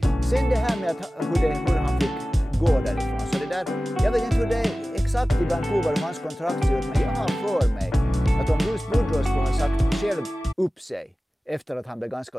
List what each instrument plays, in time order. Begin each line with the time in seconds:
0.03 upright bass B1, upright piano D3 E3 A3 C#4, kick, closed hi-hat
0.23 closed hi-hat
0.35 clean electric guitar A4, closed hi-hat
0.55 closed hi-hat
0.69 snare, closed hi-hat
0.89 closed hi-hat
1.03 closed hi-hat
1.20 upright piano D3 E3 A3 C#4, closed hi-hat
1.35 clean electric guitar F#4, kick, closed hi-hat
1.55 closed hi-hat
1.66 upright bass B1, upright piano D3 E3 A3 C#4, clean electric guitar F#4, kick, closed hi-hat
1.88 closed hi-hat
2.01 clean electric guitar A4, snare, closed hi-hat
2.20 closed hi-hat
2.33 kick, closed hi-hat
2.53 upright bass G1, closed hi-hat
2.66 upright bass A1, upright piano D3 G3 B3 C4, kick, closed hi-hat
2.86 closed hi-hat
2.97 clean electric guitar G4, closed hi-hat
3.19 closed hi-hat
3.33 snare, closed hi-hat
3.52 closed hi-hat
3.66 upright piano D3 G3 B3 C4, closed hi-hat
3.86 closed hi-hat
3.96 clean electric guitar F#4, kick, closed hi-hat
4.18 closed hi-hat
4.31 upright bass G1, clean electric guitar E4, kick, closed hi-hat
4.51 closed hi-hat
4.64 snare, closed hi-hat
4.84 closed hi-hat
4.98 upright bass G1, closed hi-hat
5.17 closed hi-hat
5.30 upright bass A1, upright piano D3 G3 B3 C4, kick, closed hi-hat
5.50 closed hi-hat
5.63 clean electric guitar A4, closed hi-hat
5.83 closed hi-hat
5.96 snare, closed hi-hat
6.16 closed hi-hat
6.30 closed hi-hat
6.47 upright piano D3 G3 B3 C4, closed hi-hat
6.62 clean electric guitar G4, kick, closed hi-hat
6.82 closed hi-hat
6.95 upright bass A1, upright piano D3 G3 B3 C4, clean electric guitar G4, kick, snare, closed hi-hat
7.15 closed hi-hat
7.27 clean electric guitar A4, snare, closed hi-hat
7.48 closed hi-hat
7.61 kick, closed hi-hat
7.81 upright bass A1, closed hi-hat
7.92 upright bass B1, upright piano D3 E3 A3 C#4, string section A4 E5 C#6 D6, kick, closed hi-hat
8.14 closed hi-hat
8.26 clean electric guitar A4, kick, closed hi-hat
8.47 upright bass A1, kick, closed hi-hat
8.60 snare, closed hi-hat
8.80 closed hi-hat
8.92 upright bass F#1, upright piano D3 E3 A3 C#4, kick, closed hi-hat
9.13 closed hi-hat
9.25 clean electric guitar F#4, closed hi-hat
9.46 closed hi-hat
9.58 clean electric guitar E4, snare, closed hi-hat
9.79 upright bass A1, kick, closed hi-hat
9.92 snare, closed hi-hat
10.11 closed hi-hat
10.25 closed hi-hat
10.44 upright bass A1, closed hi-hat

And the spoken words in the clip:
Sen det här med att, hur, det, hur han fick gå därifrån. Så det där, jag vet inte hur det är exakt i Vancouver, hur hans kontrakt ser ut, men jag har för mig att om Bruce Budro skulle ha sagt själv upp sig efter att han blev ganska